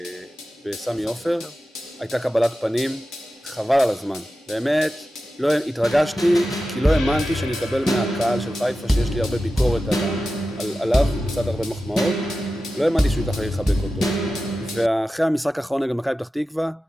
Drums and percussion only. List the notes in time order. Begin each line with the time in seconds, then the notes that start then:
0.05 closed hi-hat
0.38 closed hi-hat
0.72 closed hi-hat
1.07 closed hi-hat
1.40 closed hi-hat
1.75 closed hi-hat
2.09 closed hi-hat
2.43 closed hi-hat
2.77 closed hi-hat
3.12 closed hi-hat
3.46 closed hi-hat
3.79 closed hi-hat
4.14 closed hi-hat
4.48 closed hi-hat
4.81 closed hi-hat
5.15 closed hi-hat
5.50 closed hi-hat
5.83 snare
6.17 snare
6.34 snare
6.51 snare
6.85 kick, crash
7.19 closed hi-hat
7.53 closed hi-hat
7.86 snare, closed hi-hat
8.21 closed hi-hat
8.55 closed hi-hat
8.89 kick, closed hi-hat
9.24 closed hi-hat
9.57 kick, closed hi-hat
9.91 snare, closed hi-hat
10.26 closed hi-hat
10.60 closed hi-hat
10.94 kick, closed hi-hat
11.28 closed hi-hat
11.63 closed hi-hat
11.96 snare, closed hi-hat
12.30 closed hi-hat
12.64 closed hi-hat
12.99 kick, closed hi-hat
13.33 closed hi-hat
13.66 kick, closed hi-hat
14.01 snare, closed hi-hat
14.35 closed hi-hat
14.68 closed hi-hat